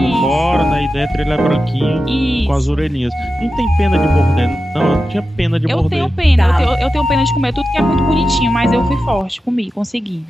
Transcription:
0.00 0.21 C#3 medium
0.00 0.22 F3 medium
0.00 0.21 F#3 medium
0.00 0.22 C4 medium
0.00 0.22 G#4 medium
0.10 0.25 A#5 loud
0.10 muted upright bass stroke soft
0.25 0.66 C#2 medium
0.25 0.92 G#5 medium
0.53 0.66 D#3 medium
0.53 0.66 G#3 medium
0.53 0.66 C#4 soft
0.53 0.66 F#4 soft
0.53 0.66 A#4 medium
0.66 1.08 G#1 medium
0.98 1.78 F#5 medium
1.10 1.36 F#1 medium
1.38 1.51 F3 medium
1.38 1.51 A#3 medium
1.38 1.51 D#4 medium
1.38 1.51 G#4 medium
1.38 1.51 C5 medium
1.38 muted upright bass stroke soft
1.53 1.94 A#1 medium
1.80 2.35 D#3 medium
1.80 2.35 G#3 soft
1.80 2.35 C#4 soft
1.80 2.35 F#4 soft
1.80 2.35 A#4 medium
1.96 2.37 C2 medium
2.39 2.80 C#2 medium
2.80 3.22 D#2 medium
3.09 3.54 F#5 medium
3.23 3.38 C#2 medium
3.38 3.52 A#1 soft
3.52 3.66 F#1 medium
3.52 3.69 A#5 medium
3.67 4.09 D#2 medium
3.67 4.40 G#5 loud
3.94 4.49 D#3 medium
3.94 4.49 G#3 medium
3.94 4.49 C#4 medium
3.94 4.49 F#4 medium
3.94 4.49 A#4 medium
4.09 4.51 F2 medium
4.39 5.23 F#5 medium
4.52 4.94 F#2 medium
4.79 4.93 F3 medium
4.79 4.93 A#3 medium
4.79 4.94 D#4 medium
4.79 4.93 G#4 medium
4.79 4.94 C5 medium
4.94 5.36 G#2 medium
5.39 5.80 A#2 medium
5.80 6.22 F#2 medium
6.23 6.64 D#2 medium
6.53 6.92 F#5 medium
6.65 7.07 C2 medium
6.95 7.34 A#5 loud
7.08 7.50 A#1 medium
7.51 7.93 G#1 medium
7.51 7.83 G#5 medium
7.78 8.34 C#3 medium
7.78 8.34 F#3 medium
7.78 8.34 C4 medium
7.78 8.34 F4 medium
7.78 8.34 G#4 medium
7.78 8.93 A#5 medium
7.94 8.35 F#1 medium
8.36 8.78 A#1 medium
8.64 8.78 F#3 medium
8.64 8.78 C4 medium
8.64 8.78 F4 medium
8.64 8.78 A#4 medium
8.64 8.78 C#5 medium
8.80 8.95 C2 medium
8.91 9.08 A#1 medium
8.91 9.04 C6 medium
9.02 9.14 A#5 medium
9.09 9.21 F#1 medium
9.09 9.20 G#5 medium

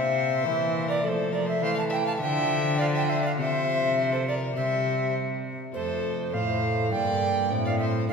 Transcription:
0.00 0.47 C3 medium
0.00 1.06 C3 medium
0.00 0.46 C4 medium
0.00 1.00 C4 medium
0.00 1.06 G4 medium
0.00 0.90 C5 medium
0.00 0.89 E5 loud
0.45 1.03 E3 medium
0.45 1.06 E3 medium
0.45 1.05 A#3 medium
0.89 1.05 A#4 medium
0.89 1.04 D5 loud
1.00 1.63 F3 medium
1.00 2.16 A3 medium
1.00 1.61 A3 medium
1.00 2.22 C4 medium
1.00 4.58 A4 medium
1.00 1.34 A4 medium
1.00 1.10 D5 medium
1.09 1.32 C5 loud
1.32 1.48 A#4 medium
1.32 1.47 D5 medium
1.46 1.62 C5 medium
1.46 1.64 E5 medium
1.62 2.20 E3 medium
1.62 2.23 E3 medium
1.62 2.20 A3 medium
1.62 1.74 C5 medium
1.62 1.77 F5 loud
1.75 1.81 F5 medium
1.75 1.84 A5 medium
1.90 1.96 E5 medium
1.90 2.06 G5 loud
2.05 2.20 F5 medium
2.05 2.13 A5 loud
2.17 3.40 D3 medium
2.17 3.39 A3 medium
2.17 3.39 D4 medium
2.17 3.34 F4 medium
2.17 2.80 E5 loud
2.22 2.79 F3 medium
2.22 2.79 G5 loud
2.78 3.17 F3 medium
2.78 2.96 D5 medium
2.78 2.87 F5 loud
2.95 3.07 E5 medium
2.95 3.11 G5 loud
3.08 3.22 C5 medium
3.08 3.24 E5 medium
3.23 3.29 D5 medium
3.23 3.32 F5 medium
3.34 4.56 C3 medium
3.34 4.52 C4 medium
3.34 4.57 F4 medium
3.34 4.53 G4 medium
3.38 4.56 C3 medium
3.38 4.59 F3 medium
3.38 4.13 C5 medium
3.38 4.12 E5 loud
4.12 4.27 A4 medium
4.12 4.27 C5 medium
4.28 4.55 A#4 medium
4.28 4.35 D5 medium
4.53 5.53 C3 medium
4.53 5.77 C3 medium
4.53 5.70 C4 medium
4.53 5.76 G4 medium
4.53 5.14 C5 medium
4.53 5.14 E5 medium
4.57 5.46 G3 medium
5.71 6.95 F2 medium
5.71 6.29 C4 medium
5.71 6.30 F4 medium
5.71 6.32 A4 medium
5.71 6.29 A4 medium
5.71 6.35 C5 loud
5.75 6.35 F2 medium
5.75 6.30 A3 medium
6.30 6.93 A2 medium
6.30 6.94 A3 medium
6.30 6.93 C4 soft
6.30 6.93 F4 medium
6.30 6.94 A4 medium
6.30 6.91 C5 medium
6.30 6.91 F5 loud
6.34 6.95 A2 medium
6.88 7.53 G2 medium
6.88 8.12 G2 medium
6.88 8.13 G3 medium
6.88 8.05 D4 medium
6.88 8.06 A#4 medium
6.88 7.64 D5 medium
6.88 7.64 G5 loud
6.93 7.53 A#3 medium
7.51 8.12 A2 medium
7.51 8.08 C4 medium
7.65 7.71 D5 medium
7.65 7.78 F5 medium
7.79 8.09 C5 medium
7.79 7.85 E5 medium
8.05 8.13 A#2 medium
8.05 8.13 A#3 medium
8.05 8.13 D4 medium
8.05 8.13 A#4 medium
8.05 8.13 F5 loud
8.09 8.13 D4 medium
8.09 8.13 D5 medium

